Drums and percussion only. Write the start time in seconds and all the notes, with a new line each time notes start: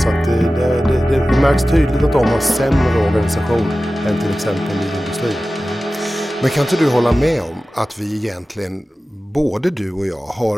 0.41 high tom
0.85 mid tom
1.32 snare
1.54 mid tom
1.76 kick
2.00 kick
2.25 snare
2.49 snare
2.72 kick, crash
3.22 crash
3.34 ride
3.46 crash
3.58 ride
3.70 crash
3.83 ride
3.96 crash
4.08 ride
4.20 crash
4.32 ride
4.45 crash
4.57 ride
4.69 crash
4.82 ride
4.94 crash
5.06 ride
5.18 crash
5.31 ride
5.43 crash
5.55 ride
5.68 crash
5.81 ride
5.92 crash
6.05 ride
6.17 crash
6.30 ride
6.43 crash
6.55 ride
6.67 crash
7.12 kick, crash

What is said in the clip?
Så att eh, det, det, det, det, märks tydligt att de har sämre organisation än till exempel i industrin. Mm. Men kan inte du hålla med om att vi egentligen, både du och jag, har